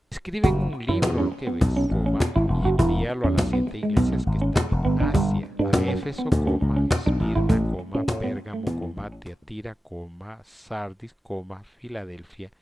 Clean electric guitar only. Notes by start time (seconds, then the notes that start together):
0.44 F#4
0.73 muted clean electric guitar stroke
0.89 E4
1.18 C#4
1.32 muted clean electric guitar stroke
1.47 B3
1.77 C#4
1.90 muted clean electric guitar stroke
2.06 C#4
2.36 E4
2.49 muted clean electric guitar stroke
2.65 F#4
2.79 E4
3.09 muted clean electric guitar stroke
3.24 C#4
3.53 B3
3.67 muted clean electric guitar stroke
3.83 G#3
3.97 B3
4.12 muted clean electric guitar stroke
4.42 C#4
4.55 muted clean electric guitar stroke
4.85 B3
5.00 D4
5.14 G3
5.43 muted clean electric guitar stroke
5.59 D4
5.88 C#4
6.03 muted clean electric guitar stroke
6.18 B3
6.47 C#4
6.61 muted clean electric guitar stroke
6.76 C#4
7.06 D4
7.20 muted clean electric guitar stroke
7.35 E4
7.49 A3
7.79 muted clean electric guitar stroke
7.95 C#4
8.24 B3
8.37 muted clean electric guitar stroke
8.53 A3
8.67 B3
8.83 muted clean electric guitar stroke
9.12 C#4
9.26 muted clean electric guitar stroke
9.56 B3
9.71 E4